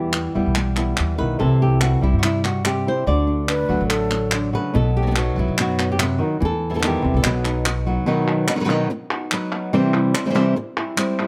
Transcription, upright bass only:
Already playing: E2
0.36 E2
0.46 B1
0.99 D#2
1.21 B1
1.41 C2
2.03 C2
2.13 G2
3.07 D2
3.69 D2
3.80 A1
4.75 B1
5.38 B1
5.48 F#2
6.42 E2
7.04 E2
7.14 B1
7.24 B1

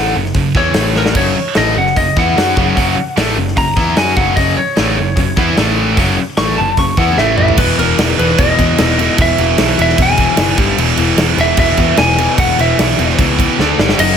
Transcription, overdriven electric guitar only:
Already playing: A2 E3 A3
0.14 F#2 C#3
0.34 F#2 C#3
0.55 E3 B3 E4
0.76 A2 E3 A3
1.15 F#2 C#3 F#3
1.36 muted overdriven electric guitar stroke
1.56 A2 E3 A3
1.77 F#2 C#3
1.97 F#2 C#3
2.17 E3 B3 E4
2.37 F#3 C#4 F#4
2.57 F#2 C#3 F#3
2.77 F#2 C#3 F#3
2.97 muted overdriven electric guitar stroke
3.17 A2 E3 A3
3.38 F#2 C#3
3.58 F#2 C#3
3.78 E3 B3 E4
3.97 F#3 C#4 F#4
4.17 F#2 C#3 F#3
4.38 F#2 C#3 F#3
4.59 muted overdriven electric guitar stroke
4.78 A2 E3 A3
4.97 F#2 C#3
5.18 F#2 C#3
5.38 E3 B3 E4
5.57 A2 E3 A3
5.97 F#2 C#3 F#3
6.18 muted overdriven electric guitar stroke
6.38 A2 E3 A3
6.58 F#2 C#3
6.78 F#2 C#3
6.98 E3 B3 E4
7.18 A2 E3 A3
7.59 E2 B2 E3
7.79 E2 B2 E3
7.99 E2 B2 E3
8.19 E2 B2 E3
8.39 E2 B2 E3
8.59 E2 B2 E3
8.79 E2 B2 E3
8.98 E2 B2 E3
9.18 E2 B2 E3
9.39 E2 B2 E3
9.59 E2 B2 E3
9.78 E2 B2 E3
9.99 E2 B2 E3
10.20 E2 B2 E3
10.39 E2 B2 E3
10.58 G2 D3 G3
10.79 E2 B2 E3
10.98 E2 B2 E3
11.17 E2 B2 E3
11.38 E2 B2 E3
11.58 E2 B2 E3
11.79 E2 B2 E3
11.99 E2 B2 E3
12.18 E2 B2 E3
12.39 E2 B2 E3
12.58 E2 B2 E3
12.78 E2 B2 E3
12.99 E2 B2 E3
13.20 E2 B2 E3
13.39 E2 B2 E3
13.59 D3 A3 D4
13.79 G2 D3 G3
14.00 F#2 C#3 F#3

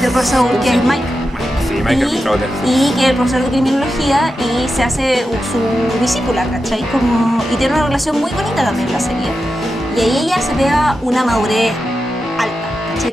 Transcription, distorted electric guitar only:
Already playing: B2 F#3 B3
0.27 B3 F#4 B4
0.64 F#3 C#4 F#4
0.83 E3 B3 E4
1.02 E2 B2 E3
1.21 muted distorted electric guitar stroke
1.38 D3 A3 D4
1.58 E2 B2 E3
1.77 E2 B2
2.33 G2 D3 G3
2.69 E2 B2 E3
2.88 B2 F#3 B3
3.46 E2 B2
3.82 A#2 F3 A#3
4.01 E2 B2 E3
4.21 muted distorted electric guitar stroke
4.38 D3 A3 D4
4.56 E2 B2 E3
4.76 E2 B2
5.32 G2 D3 G3
5.70 E2 B2 E3
5.89 B2 F#3 B3
6.45 E2 B2
6.82 A#2 F3 A#3
7.01 E2 B2 E3
7.21 muted distorted electric guitar stroke
7.39 D3 A3 D4
7.57 E2 B2 E3
7.76 E2 B2
8.31 G2 D3 G3
8.69 E2 B2 E3
8.88 B2 F#3 B3
9.24 A2 E3 A3
9.98 E2 B2 E3
10.17 muted distorted electric guitar stroke
10.36 D3 A3 D4
10.53 E2 B2 E3
10.73 E2 B2
11.29 G2 D3 G3
11.66 E2 B2 E3
11.84 B2 F#3 B3
12.22 A2 E3 A3
12.94 A2 E3 A3

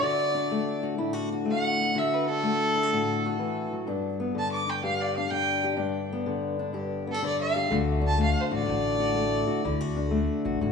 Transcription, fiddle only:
Already playing: D5
1.51 F#5
1.98 E5
2.14 B4
2.28 A4
4.39 A5
4.52 D6
4.70 G5
4.84 F5
5.01 D5
5.16 F5
5.30 G5
7.11 A4
7.26 D5
7.41 F5
8.07 A5
8.23 F5
8.40 C5
8.56 D5

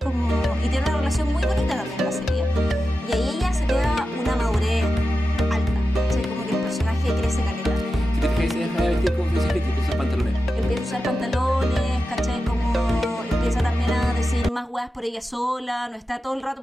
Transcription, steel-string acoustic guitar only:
0.29 G4 A#4 D#5
0.85 G4 A#4 D#5
1.42 G4 C5 D#5
1.99 G4 C5 D#5
2.55 G4 A#4 D#5
3.12 G4 A#4 D#5
3.69 F4 A#4 D#5
4.25 F4 A#4 D#5
4.82 G4 A#4 D#5
5.38 G4 A#4 D#5
5.95 G4 C5 D#5
6.52 G4 C5 D#5
7.08 G4 A#4 D#5
7.65 G4 A#4 D#5
8.22 F4 A#4 D#5
8.78 F4 A#4 D#5
9.35 G4 A#4 D#5
9.91 G4 A#4 D#5
10.48 G4 C5 D#5
11.04 G4 C5 D#5
11.61 G4 A#4 D#5
12.18 G4 A#4 D#5
12.74 F4 A#4 D#5
13.31 F4 A#4 D#5
13.87 G4 A#4 D#5
14.44 G4 A#4 D#5

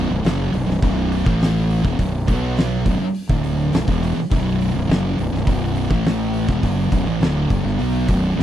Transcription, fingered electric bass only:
0.10 B0
0.25 F#1
0.53 B0
0.68 B0
0.83 B0
1.27 A1
1.85 E1
1.99 B0
2.28 B1
2.86 B0
3.01 muted fingered electric bass stroke
3.29 D1
3.74 B0
3.88 E1
4.17 muted fingered electric bass stroke
4.32 B0
4.75 B0
4.89 F#1
5.19 B0
5.33 B0
5.47 B0
5.91 A1
6.49 E1
6.63 F#1
6.92 B0
7.07 A1
7.21 D1
7.50 F#1
7.65 G1
7.80 B1
8.09 B0
8.38 C#1

